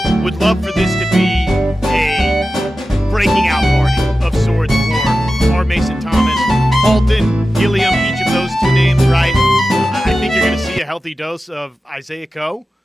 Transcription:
0.04 upright bass D2, steel-string acoustic guitar D3 F#3 A3 E4 F#4, brush sweep, snare
0.40 steel-string acoustic guitar D3 F#3 A3 E4 F#4, snare, hi-hat pedal
0.63 fiddle D5
0.75 upright bass A1, steel-string acoustic guitar D3 F#3 A3 E4 F#4, fiddle E5, brush sweep, snare
1.11 steel-string acoustic guitar D3 F#3 A3 E4 F#4, fiddle F#5, snare, hi-hat pedal
1.34 kick
1.46 upright bass G1, steel-string acoustic guitar D3 G3 B3 D4 G4, brush sweep, snare
1.82 steel-string acoustic guitar D3 G3 B3 D4 G4, fiddle A5, snare, hi-hat pedal
2.05 fiddle G5
2.18 upright bass D2, steel-string acoustic guitar D3 G3 B3 D4 G4, fiddle F#5, brush sweep, snare
2.42 fiddle G5
2.54 steel-string acoustic guitar D3 G3 B3 D4 G4, snare, hi-hat pedal
2.77 snare
2.90 upright bass G1, steel-string acoustic guitar G3 D4 E4 B4, brush sweep, snare
3.25 upright bass D2, steel-string acoustic guitar G3 D4 E4 B4, fiddle A5, snare, hi-hat pedal
3.49 fiddle G5, snare
3.61 upright bass C2, steel-string acoustic guitar G3 D4 E4 B4, fiddle F#5, brush sweep, snare
3.85 fiddle G5
3.97 upright bass B1, steel-string acoustic guitar G3 D4 E4 B4, snare, hi-hat pedal
4.20 snare
4.33 upright bass A1, steel-string acoustic guitar C#3 E3 A3 C#4 A4, brush sweep, snare
4.69 upright bass A1, steel-string acoustic guitar C#3 E3 A3 C#4 A4, fiddle C#6, snare, hi-hat pedal
4.92 fiddle B5, snare
5.04 upright bass B1, steel-string acoustic guitar C#3 E3 A3 C#4 A4, fiddle A5, brush sweep, snare
5.28 fiddle C#6
5.40 upright bass C#2, steel-string acoustic guitar C#3 E3 A3 C#4 A4, snare, hi-hat pedal
5.75 upright bass D2, steel-string acoustic guitar D3 A3 C4 F#4 A4, brush sweep, snare
6.11 upright bass D2, steel-string acoustic guitar D3 A3 C4 F#4 A4, fiddle C6, snare, hi-hat pedal
6.35 fiddle B5, snare
6.48 upright bass C2, steel-string acoustic guitar D3 A3 C4 F#4 A4, fiddle A5, brush sweep, snare
6.71 fiddle C6
6.83 upright bass B1, steel-string acoustic guitar D3 A3 C4 F#4 A4, snare, hi-hat pedal
7.07 snare
7.19 upright bass A1, steel-string acoustic guitar E3 A3 C4 E4 B4, brush sweep, snare
7.55 steel-string acoustic guitar E3 A3 C4 E4 B4, snare, hi-hat pedal
7.78 fiddle F#5, snare
7.90 upright bass E1, steel-string acoustic guitar E3 A3 C4 E4 B4, fiddle E5, brush sweep, snare
8.14 fiddle F#5
8.25 steel-string acoustic guitar E3 A3 C4 E4 B4, fiddle G5, snare, hi-hat pedal
8.50 fiddle A5
8.61 upright bass C2, steel-string acoustic guitar C3 G3 B3 E4 G4, fiddle B5, brush sweep, snare
8.86 fiddle D5
8.97 steel-string acoustic guitar C3 G3 B3 E4 G4, fiddle G5, snare, hi-hat pedal
9.21 fiddle B5, snare
9.33 upright bass G2, steel-string acoustic guitar C3 G3 B3 E4 G4, fiddle C6, brush sweep, snare
9.58 fiddle B5
9.70 steel-string acoustic guitar C3 G3 B3 E4 G4, fiddle A5, snare, hi-hat pedal
9.82 snare
9.93 fiddle G#5, snare
10.05 upright bass D2, steel-string acoustic guitar D3 A3 C4 F#4 A4, fiddle F#5, brush sweep, snare
10.29 fiddle E5
10.40 steel-string acoustic guitar D3 A3 C4 F#4 A4, fiddle D5, snare, hi-hat pedal
10.63 fiddle C#5, snare

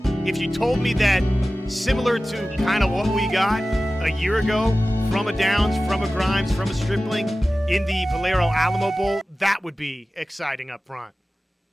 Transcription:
0.04 upright bass E1, nylon-string guitar E3 G3 D4 F#4, string section D4 F#4 E5, kick, cross-stick, closed hi-hat
0.28 closed hi-hat
0.51 closed hi-hat
0.73 upright bass B1, nylon-string guitar G3 D4 F#4, kick, closed hi-hat
0.96 upright bass B1, nylon-string guitar B2, kick, cross-stick, closed hi-hat
1.19 upright bass B1, nylon-string guitar G3 D4 F#4, closed hi-hat
1.42 cross-stick, closed hi-hat
1.66 kick, closed hi-hat
1.88 upright bass D#2, nylon-string guitar D#3 A3 C#4 G4, string section C#4 A4 D#5, kick, closed hi-hat
2.11 flute A#4, closed hi-hat
2.34 flute C#5, cross-stick, closed hi-hat
2.58 upright bass A#1, nylon-string guitar A3 C#4 G4, flute F5, kick, closed hi-hat
2.80 upright bass A#1, nylon-string guitar A#2, flute G5, kick, closed hi-hat
3.04 upright bass A#1, nylon-string guitar A3 C#4 G4, flute A5, cross-stick, closed hi-hat
3.27 flute F5, closed hi-hat
3.49 nylon-string guitar A3 C#4 F#4, flute E5, kick, closed hi-hat
3.72 upright bass D2, nylon-string guitar D3, string section F#4 C#5 F#5, kick, cross-stick, closed hi-hat
3.96 closed hi-hat
4.19 closed hi-hat
4.42 upright bass A1, nylon-string guitar A3 C#4 F#4, kick, closed hi-hat
4.64 upright bass A1, nylon-string guitar A2, kick, cross-stick, closed hi-hat
4.88 upright bass A1, closed hi-hat
5.11 nylon-string guitar A3 C#4 F#4, cross-stick, closed hi-hat
5.34 flute F5, kick, closed hi-hat
5.57 upright bass D2, nylon-string guitar D3 A3 C#4 F#4, string section E5, kick, snare
5.62 flute F#5
5.88 snare
6.04 snare
6.19 snare
6.26 upright bass A1, nylon-string guitar A3 C#4 F#4
6.50 upright bass A1, nylon-string guitar A2, kick, snare
6.65 snare
6.72 upright bass A1
6.81 snare
6.96 nylon-string guitar A3 C#4 F#4
7.11 snare
7.27 snare
7.42 upright bass D2, flute D5, kick, cross-stick, closed hi-hat
7.65 closed hi-hat
7.88 flute F#5, closed hi-hat
8.11 upright bass A1, kick, closed hi-hat
8.34 upright bass A1, kick, cross-stick, closed hi-hat
8.38 flute F#5
8.56 upright bass A1, closed hi-hat
8.80 cross-stick, closed hi-hat
9.03 flute E5, kick, closed hi-hat

